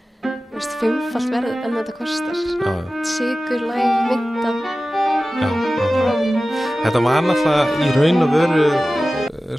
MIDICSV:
0, 0, Header, 1, 4, 480
1, 0, Start_track
1, 0, Tempo, 583658
1, 195, Time_signature, 6, 3, 24, 8
1, 7634, End_track
2, 0, Start_track
2, 0, Title_t, "Violin"
2, 0, Program_c, 0, 40
2, 5936, Note_on_c, 0, 72, 86
2, 6164, Note_off_c, 0, 72, 0
2, 6183, Note_on_c, 0, 74, 78
2, 6419, Note_on_c, 0, 75, 94
2, 6431, Note_off_c, 0, 74, 0
2, 6664, Note_off_c, 0, 75, 0
2, 6673, Note_on_c, 0, 71, 66
2, 6738, Note_off_c, 0, 71, 0
2, 6903, Note_on_c, 0, 72, 82
2, 6969, Note_off_c, 0, 72, 0
2, 7150, Note_on_c, 0, 74, 85
2, 7387, Note_on_c, 0, 75, 87
2, 7399, Note_off_c, 0, 74, 0
2, 7634, Note_off_c, 0, 75, 0
2, 7634, End_track
3, 0, Start_track
3, 0, Title_t, "Violin"
3, 0, Program_c, 1, 40
3, 3091, Note_on_c, 1, 67, 81
3, 3312, Note_off_c, 1, 67, 0
3, 3328, Note_on_c, 1, 69, 64
3, 3394, Note_off_c, 1, 69, 0
3, 3572, Note_on_c, 1, 70, 79
3, 3802, Note_off_c, 1, 70, 0
3, 3816, Note_on_c, 1, 66, 70
3, 3882, Note_off_c, 1, 66, 0
3, 4051, Note_on_c, 1, 67, 80
3, 4276, Note_off_c, 1, 67, 0
3, 4281, Note_on_c, 1, 69, 82
3, 4511, Note_on_c, 1, 70, 95
3, 4524, Note_off_c, 1, 69, 0
3, 4750, Note_on_c, 1, 72, 85
3, 4763, Note_off_c, 1, 70, 0
3, 4995, Note_on_c, 1, 74, 82
3, 5007, Note_off_c, 1, 72, 0
3, 5226, Note_off_c, 1, 74, 0
3, 5231, Note_on_c, 1, 70, 86
3, 5932, Note_off_c, 1, 70, 0
3, 5940, Note_on_c, 1, 63, 77
3, 6650, Note_off_c, 1, 63, 0
3, 6666, Note_on_c, 1, 67, 67
3, 7021, Note_off_c, 1, 67, 0
3, 7026, Note_on_c, 1, 68, 56
3, 7075, Note_off_c, 1, 68, 0
3, 7154, Note_on_c, 1, 67, 67
3, 7270, Note_off_c, 1, 67, 0
3, 7274, Note_on_c, 1, 65, 76
3, 7392, Note_on_c, 1, 63, 69
3, 7404, Note_off_c, 1, 65, 0
3, 7507, Note_off_c, 1, 63, 0
3, 7512, Note_on_c, 1, 68, 56
3, 7561, Note_off_c, 1, 68, 0
3, 7634, End_track
4, 0, Start_track
4, 0, Title_t, "Viola"
4, 0, Program_c, 2, 41
4, 191, Note_on_c, 2, 60, 75
4, 257, Note_off_c, 2, 60, 0
4, 437, Note_on_c, 2, 62, 65
4, 670, Note_on_c, 2, 63, 73
4, 682, Note_off_c, 2, 62, 0
4, 920, Note_off_c, 2, 63, 0
4, 928, Note_on_c, 2, 59, 60
4, 1165, Note_on_c, 2, 60, 68
4, 1177, Note_off_c, 2, 59, 0
4, 1408, Note_off_c, 2, 60, 0
4, 1412, Note_on_c, 2, 62, 63
4, 1478, Note_off_c, 2, 62, 0
4, 1650, Note_on_c, 2, 63, 72
4, 1887, Note_on_c, 2, 65, 73
4, 1900, Note_off_c, 2, 63, 0
4, 2127, Note_off_c, 2, 65, 0
4, 2131, Note_on_c, 2, 67, 70
4, 2197, Note_off_c, 2, 67, 0
4, 2364, Note_on_c, 2, 63, 65
4, 3071, Note_off_c, 2, 63, 0
4, 3081, Note_on_c, 2, 58, 72
4, 3785, Note_off_c, 2, 58, 0
4, 3799, Note_on_c, 2, 62, 61
4, 4157, Note_on_c, 2, 63, 62
4, 4170, Note_off_c, 2, 62, 0
4, 4279, Note_on_c, 2, 62, 61
4, 4292, Note_off_c, 2, 63, 0
4, 4389, Note_off_c, 2, 62, 0
4, 4394, Note_on_c, 2, 60, 66
4, 4513, Note_off_c, 2, 60, 0
4, 4521, Note_on_c, 2, 58, 76
4, 4636, Note_on_c, 2, 63, 67
4, 4648, Note_off_c, 2, 58, 0
4, 4753, Note_on_c, 2, 62, 74
4, 4766, Note_off_c, 2, 63, 0
4, 4871, Note_off_c, 2, 62, 0
4, 4876, Note_on_c, 2, 60, 68
4, 4980, Note_off_c, 2, 60, 0
4, 4985, Note_on_c, 2, 58, 67
4, 5035, Note_off_c, 2, 58, 0
4, 5105, Note_on_c, 2, 57, 70
4, 5224, Note_off_c, 2, 57, 0
4, 5229, Note_on_c, 2, 58, 65
4, 5278, Note_off_c, 2, 58, 0
4, 5341, Note_on_c, 2, 60, 65
4, 5466, Note_on_c, 2, 62, 73
4, 5479, Note_off_c, 2, 60, 0
4, 5573, Note_off_c, 2, 62, 0
4, 5578, Note_on_c, 2, 63, 68
4, 5697, Note_off_c, 2, 63, 0
4, 5702, Note_on_c, 2, 65, 66
4, 5817, Note_off_c, 2, 65, 0
4, 5821, Note_on_c, 2, 67, 81
4, 5942, Note_off_c, 2, 67, 0
4, 5948, Note_on_c, 2, 63, 73
4, 6176, Note_off_c, 2, 63, 0
4, 6181, Note_on_c, 2, 62, 71
4, 6420, Note_on_c, 2, 60, 67
4, 6433, Note_off_c, 2, 62, 0
4, 6659, Note_off_c, 2, 60, 0
4, 6664, Note_on_c, 2, 59, 62
4, 6899, Note_off_c, 2, 59, 0
4, 6904, Note_on_c, 2, 63, 74
4, 7141, Note_on_c, 2, 62, 64
4, 7154, Note_off_c, 2, 63, 0
4, 7380, Note_off_c, 2, 62, 0
4, 7385, Note_on_c, 2, 60, 71
4, 7634, Note_off_c, 2, 60, 0
4, 7634, End_track
0, 0, End_of_file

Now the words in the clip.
þú veist, fimmfalt verð en þetta kostar. Já, sigur, læm, mynda, já, Þetta var náttúrulega í raun og veru uh,